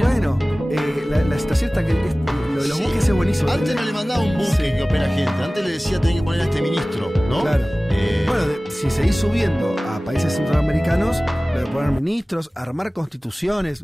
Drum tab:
HH |xxxxxxxx|xxxxxxxx|xxxxxxxx|xxxxxxxx|
CP |--x---x-|--x---x-|--x---x-|--x---x-|
BD |o--ooo--|o---oo--|o--ooo--|o---oo--|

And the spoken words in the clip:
bueno, eh, la, la situación está que es- eh, lo de los Sí. buques es buenísimo. Antes no le mandaba un buque Sí. que opera gente. Antes le decía, tenés que poner a este ministro, ¿no? Claro. Eh, Bueno, de- si seguís subiendo a países centroamericanos, lo de poner ministros, armar constituciones,